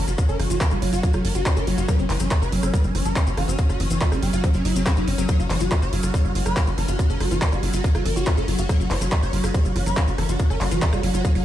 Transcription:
Already playing: C#4
0.08 F#1 F#4, closed hi-hat, maracas
0.18 F#4, kick, closed hi-hat, maracas
0.29 F#1 C#4 A#4, maracas
0.40 F#1 E3 F#4, cross-stick, open hi-hat
0.50 F#1 E3 F#4, closed hi-hat, maracas
0.61 C#4 A#4, kick, clap, closed hi-hat, maracas
0.71 F#1 G3 F#4, cross-stick, maracas
0.82 F#1 F#3 F#4, open hi-hat
0.93 F#1 F#3 F#4, closed hi-hat, maracas
1.03 F#3 F#4, kick, closed hi-hat, maracas
1.13 F#1 F#3 F#4, cross-stick, maracas
1.25 F#1 E3 A#4, open hi-hat
1.35 F#1 F#4, closed hi-hat, maracas
1.46 C#4 F#4, kick, cross-stick, clap, closed hi-hat, maracas
1.57 F#1 C#4 A#4, maracas
1.67 F#1 F#3 F#4, open hi-hat
1.78 F#1 F#4, closed hi-hat, maracas
1.88 F#3 B4, kick, cross-stick, closed hi-hat, maracas
1.99 F#1 F#3 C#4, maracas
2.10 F#1 E3 B4, clap, open hi-hat
2.20 F#1 F#3 C#4, cross-stick, closed hi-hat, maracas
2.31 F#4, kick, clap, closed hi-hat, maracas
2.42 F#1 F#4 B4, maracas
2.52 F#1 F#3 C#4, open hi-hat
2.63 F#1 F#3 C#4, cross-stick, maracas
2.74 G3 B4, kick, closed hi-hat, maracas
2.84 F#1 F#3 C#4, maracas
2.95 F#1 E3 C#4, cross-stick, open hi-hat
3.05 F#1 F#3 A#4, closed hi-hat, maracas
3.16 C#4, kick, clap, closed hi-hat, maracas
3.27 F#1 C#4 F#4, maracas
3.37 F#1 E3 F#4, cross-stick, open hi-hat
3.48 F#1 C#4 F#4, closed hi-hat, maracas
3.58 C#4 F#4, kick, closed hi-hat, maracas
3.69 F#1 C#4 F#4, cross-stick, maracas
3.80 F#1 E3 C#4, open hi-hat
3.90 F#1 E3 C#4, closed hi-hat, maracas
4.01 C#4 F#4, kick, clap, closed hi-hat, maracas
4.12 F#1 G3 C#4, cross-stick, maracas
4.22 F#1 F#3 C#4, open hi-hat
4.33 F#1 F#3 F#4, closed hi-hat, maracas
4.44 F#3 C#4, kick, cross-stick, closed hi-hat, maracas
4.54 F#1 F#3 C#4, maracas
4.65 F#1 F#3 E4, open hi-hat
4.76 F#1 F#3 C#4, closed hi-hat, maracas
4.86 C#4 F#4, kick, cross-stick, clap, closed hi-hat, maracas
4.97 F#1 F#3 E4, maracas
5.08 F#1 C#4, open hi-hat
5.18 F#1 F#3 C#4, cross-stick, closed hi-hat, maracas
5.29 F#3 C#5, kick, cross-stick, closed hi-hat, maracas
5.39 F#1 F#3 F#4, maracas
5.50 F#1 E3 C#5, clap, open hi-hat
5.60 F#1 F#3 F#4, closed hi-hat, maracas
5.71 F#4, kick, cross-stick, clap, closed hi-hat, maracas
5.82 F#1 F#4 C#5, maracas
5.93 F#1 F#3 F#4, open hi-hat
6.03 F#1 F#3 F#4, cross-stick, closed hi-hat, maracas
6.14 G3 C#5, kick, closed hi-hat, maracas
6.25 F#1 F#3 F#4, maracas
6.35 F#1 E3 F#4, open hi-hat
6.46 F#1 F#3 B4, cross-stick, closed hi-hat, maracas
6.57 C#4 F#4, kick, clap, closed hi-hat, maracas
6.67 F#1 F#4, maracas
6.78 F#1 E3 A#4, cross-stick, open hi-hat
6.88 F#1 F#4, closed hi-hat, maracas
6.99 F#4, kick, closed hi-hat, maracas
7.10 F#1 C#4 A#4, maracas
7.20 F#1 F#3 F#4, cross-stick, open hi-hat
7.31 F#1 E3 F#4, closed hi-hat, maracas
7.42 C#4 A#4, kick, clap, closed hi-hat, maracas
7.52 F#1 G3 F#4, cross-stick, maracas
7.63 F#1 F#3 F#4, open hi-hat
7.73 F#1 F#3 F#4, closed hi-hat, maracas
7.84 F#3 F#4, kick, closed hi-hat, maracas
7.95 F#1 F#3 F#4, cross-stick, maracas
8.05 F#1 E3 A#4, open hi-hat
8.16 F#1 F#4, closed hi-hat, maracas
8.26 C#4 F#4, kick, cross-stick, clap, closed hi-hat, maracas
8.37 F#1 C#4 A#4, maracas
8.48 F#1 F#3 F#4, open hi-hat
8.58 F#1 F#4, closed hi-hat, maracas
8.69 F#3 C#5, kick, cross-stick, closed hi-hat, maracas
8.80 F#1 F#3 F#4, maracas
8.91 F#1 E3 C#5, clap, open hi-hat
9.01 F#1 F#3 F#4, cross-stick, closed hi-hat, maracas
9.12 F#4, kick, clap, closed hi-hat, maracas
9.23 F#1 F#4 C#5, maracas
9.33 F#1 F#3 F#4, open hi-hat
9.44 F#1 F#3 F#4, cross-stick, closed hi-hat, maracas
9.54 G3 C#5, kick, closed hi-hat, maracas
9.65 F#1 F#3 F#4, maracas
9.76 F#1 E3 F#4, cross-stick, open hi-hat
9.86 F#1 F#3 B4, closed hi-hat, maracas
9.97 C#4 F#4, kick, clap, closed hi-hat, maracas
10.08 F#1 F#4, maracas
10.18 F#1 E3 A#4, cross-stick, open hi-hat
10.29 F#1 F#4, closed hi-hat, maracas
10.39 F#4, kick, closed hi-hat, maracas
10.50 F#1 C#4 A#4, cross-stick, maracas
10.61 F#1 F#3 F#4, clap, open hi-hat
10.71 F#1 E3 F#4, closed hi-hat, maracas
10.82 C#4 A#4, kick, clap, closed hi-hat, maracas
10.93 F#1 G3 F#4, cross-stick, maracas
11.03 F#1 F#3 F#4, open hi-hat
11.14 F#1 F#3 F#4, closed hi-hat, maracas
11.25 F#3 F#4, kick, cross-stick, closed hi-hat, maracas
11.35 F#1 F#3 F#4, open hi-hat, maracas

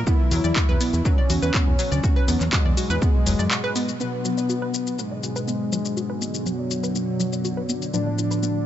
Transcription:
Already playing: B2 F#3
0.07 B3 E4, kick, shaker
0.31 E2 F#3, open hi-hat, shaker
0.44 E2 D5, shaker
0.56 F#4, kick, clap, shaker
0.69 E2 B4
0.81 B3, open hi-hat, shaker
0.93 E2, shaker
1.05 F#3 C#4, kick, shaker
1.18 D5
1.30 E2 F#4, open hi-hat, shaker
1.43 E2 B4, shaker
1.54 B3, kick, clap, shaker
1.67 E2
1.79 F#3, open hi-hat, shaker
1.92 D2 D5, shaker
2.04 F#4, kick, shaker
2.16 B4
2.28 E2 B3, open hi-hat, shaker
2.41 E2, clap, shaker
2.53 F#3 G#3, kick, clap, shaker
2.65 E2 D5
2.77 F#4, open hi-hat, shaker
2.90 E2 B4, shaker
3.02 B3, kick, shaker
3.26 E1 F#3, open hi-hat, shaker
3.39 F#2 D5, shaker
3.51 F#4, clap, shaker
3.64 B4
3.76 B3, open hi-hat, shaker
3.88 shaker
4.00 B2 D3 F#3 B3 D4 F#4 D5, shaker
4.25 F#3, shaker
4.38 D5, shaker
4.49 F#4, shaker
4.62 B4
4.74 B3, shaker
4.87 shaker
4.99 F#3 G#3, shaker
5.11 D5
5.23 F#4, shaker
5.36 B4, shaker
5.48 B3, shaker
5.72 F#3, shaker
5.85 D5, shaker
5.97 F#4, shaker
6.10 B4
6.22 B3, shaker
6.34 shaker
6.46 F#3, shaker
6.59 D5
6.71 F#4, shaker
6.83 B4, shaker
6.95 B3, shaker
7.20 F#3, shaker
7.33 D5, shaker
7.45 F#4, shaker
7.57 B4
7.69 B3, shaker
7.82 shaker
7.94 A2 F3 A3 D4 F4, shaker
8.06 D5
8.18 F4, shaker
8.31 B4, shaker
8.43 B3, shaker

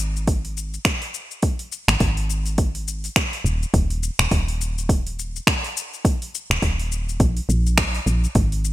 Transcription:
Already playing: G#1
0.16 shaker
0.27 kick, open hi-hat, shaker
0.45 open hi-hat
0.57 shaker
0.74 shaker
0.85 finger snap, kick, open hi-hat, shaker
1.02 open hi-hat
1.14 shaker
1.31 shaker
1.43 kick, open hi-hat, shaker
1.59 open hi-hat
1.72 shaker
1.88 G#1, finger snap, open hi-hat, shaker
2.00 G#1, kick, open hi-hat, shaker
2.17 open hi-hat
2.30 shaker
2.46 open hi-hat, shaker
2.58 kick, open hi-hat, shaker
2.75 open hi-hat
2.88 shaker
3.04 open hi-hat, shaker
3.16 finger snap, kick, open hi-hat, shaker
3.33 open hi-hat
3.44 D#1, shaker
3.63 shaker
3.74 D#1, kick, open hi-hat, shaker
3.90 open hi-hat
4.03 shaker
4.19 D#1, finger snap, shaker
4.31 D#1, kick, open hi-hat, shaker
4.48 open hi-hat
4.61 shaker
4.78 shaker
4.89 kick, open hi-hat, shaker
5.07 open hi-hat
5.19 shaker
5.36 shaker
5.47 finger snap, kick, open hi-hat, shaker
5.64 open hi-hat
5.77 shaker
5.94 shaker
6.05 kick, open hi-hat, shaker
6.22 open hi-hat
6.35 shaker
6.50 D#1, finger snap, shaker
6.62 D#1, kick, open hi-hat, shaker
6.79 open hi-hat
6.92 shaker
7.09 shaker
7.20 A#1, kick, open hi-hat, shaker
7.37 open hi-hat
7.49 A#1, shaker
7.67 shaker
7.78 finger snap, kick, open hi-hat, shaker
7.95 open hi-hat
8.06 A#1, shaker
8.24 shaker
8.35 G#1, kick, open hi-hat, shaker
8.52 open hi-hat
8.65 shaker

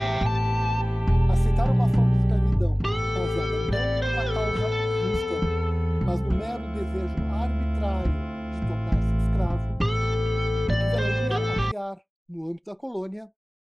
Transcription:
Already playing: A1 B3 C4 G4
0.00 E5 G5
0.21 A1
0.26 A5
1.07 E1 G#3 D4
1.66 B1
1.94 B1
2.52 G1
2.80 A1 B3 C4 G4
2.85 A4
3.68 A1
3.73 D5
4.02 C5
4.30 A4
4.55 A1 A4
5.13 E2
5.42 E2
6.01 C2
6.30 D2 E4 F4
7.17 D2
8.05 D2
8.62 A1
8.92 A1
9.50 A1
9.80 A1 B3 G4 A4
10.68 A1 D5
10.98 C5
11.31 A4
11.56 A1 G4

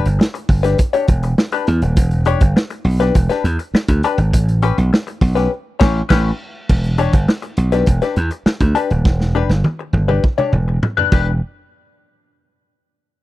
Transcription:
0.05 G1, closed hi-hat
0.19 muted hollow-body jazz guitar stroke, snare
0.34 muted hollow-body jazz guitar stroke, closed hi-hat
0.49 G1, kick, open hi-hat
0.63 D4 G4 B4, snare, closed hi-hat
0.78 muted hollow-body jazz guitar stroke, kick, closed hi-hat
0.93 D4 G4 C#5, closed hi-hat
1.07 E1, muted hollow-body jazz guitar stroke, kick, closed hi-hat
1.23 muted hollow-body jazz guitar stroke, closed hi-hat
1.38 muted hollow-body jazz guitar stroke, snare
1.52 D4 G4 B4, closed hi-hat
1.67 E2, muted hollow-body jazz guitar stroke, closed hi-hat
1.82 D#1, muted hollow-body jazz guitar stroke, closed hi-hat
1.97 E1, kick, closed hi-hat
2.11 closed hi-hat
2.25 D4 G4 C#5, closed hi-hat
2.40 G1, kick, closed hi-hat
2.56 muted hollow-body jazz guitar stroke, snare
2.70 muted hollow-body jazz guitar stroke, closed hi-hat
2.85 B1, open hi-hat
3.00 D4 G4 B4, snare, closed hi-hat
3.15 E1, muted hollow-body jazz guitar stroke, kick, closed hi-hat
3.29 D4 G4 B4, snare, closed hi-hat
3.44 E2, muted hollow-body jazz guitar stroke, closed hi-hat
3.59 muted hollow-body jazz guitar stroke, closed hi-hat
3.74 muted slap bass stroke, muted hollow-body jazz guitar stroke, snare
3.88 D2, muted hollow-body jazz guitar stroke, kick, closed hi-hat
4.03 D4 G4 B4, closed hi-hat
4.18 G#1, muted hollow-body jazz guitar stroke, closed hi-hat
4.33 A1, kick, closed hi-hat
4.48 closed hi-hat
4.62 C#4 G4 B4, closed hi-hat
4.78 B1, closed hi-hat
4.93 muted hollow-body jazz guitar stroke, snare
5.07 muted hollow-body jazz guitar stroke, closed hi-hat
5.21 B1, kick, open hi-hat
5.35 C#4 G4 B4, snare, closed hi-hat
5.80 A1 C#4 G4 C#5, kick, snare, crash
6.09 A1 C#4 G4 B4, kick, snare, crash
6.69 E1, kick, crash
6.84 closed hi-hat
6.98 D4 G4 C#5, closed hi-hat
7.13 G1, kick, closed hi-hat
7.28 muted hollow-body jazz guitar stroke, snare
7.42 muted hollow-body jazz guitar stroke, closed hi-hat
7.57 B1, closed hi-hat
7.72 D4 G4 B4, snare, closed hi-hat
7.86 E1, muted hollow-body jazz guitar stroke, kick, closed hi-hat
8.02 D4 G4 B4, snare, closed hi-hat
8.16 E2, muted hollow-body jazz guitar stroke, closed hi-hat
8.31 muted hollow-body jazz guitar stroke, closed hi-hat
8.46 muted slap bass stroke, muted hollow-body jazz guitar stroke, snare
8.60 D2, muted hollow-body jazz guitar stroke, kick, closed hi-hat
8.75 D4 G4 B4, closed hi-hat
8.90 D#1, muted hollow-body jazz guitar stroke, closed hi-hat
9.05 E1, kick, snare
9.21 snare
9.35 D4 G4 B4
9.49 G1, snare
9.64 muted hollow-body jazz guitar stroke, high tom
9.79 muted hollow-body jazz guitar stroke
9.93 G1, high tom
10.08 D4 G4 B4, mid tom
10.24 muted hollow-body jazz guitar stroke, kick
10.38 D4 G4 C#5, mid tom
10.53 E1, muted hollow-body jazz guitar stroke, mid tom
10.68 muted hollow-body jazz guitar stroke
10.83 muted hollow-body jazz guitar stroke, mid tom
10.97 D4 G4 B4, floor tom
11.12 E1 D4 G4 B4, kick, crash

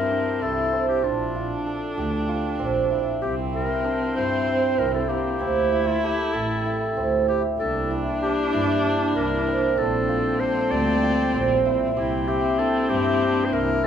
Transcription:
Already playing: C4 D4 E4 G4 A#4
0.11 D4
0.42 C2 E4 A4
0.73 C4
0.88 G4
1.03 A#1 D4 F4
1.35 F4
1.66 A4
1.97 D2 G4
2.29 F4
2.59 A#1 C4
2.90 E4
3.21 C2 C4 G4
3.53 E4 A#4
3.84 D4
4.16 G2 E4 C5
4.47 C4
4.78 C2 E4 A#4
4.94 A4
5.09 A#3 G4
5.39 D2 C4 E4
5.72 E4
5.86 F4
6.03 G4 A4
6.33 A1 G4 A4
6.66 E4
6.97 D2 C4
7.28 E4 G4
7.58 C2 C3 A#3 D4 E4 G4 A4
7.91 E4
8.22 D4 G4
8.53 G2 E4
8.84 D4
9.15 C2 E4 A#4
9.47 C4
9.77 A#1 F3 G3 A#3 C4 D4 A4
10.09 F4
10.40 A4 C5
10.71 D2 G4 D5
11.03 F4
11.33 A#1 C4
11.65 E4
11.95 C2 C3 A#3 C4 E4 G4
12.27 E4 G4
12.59 D4 A4
12.89 G2 E4 G4
13.21 D4
13.45 C5
13.52 C2 E4 A#4
13.83 C4

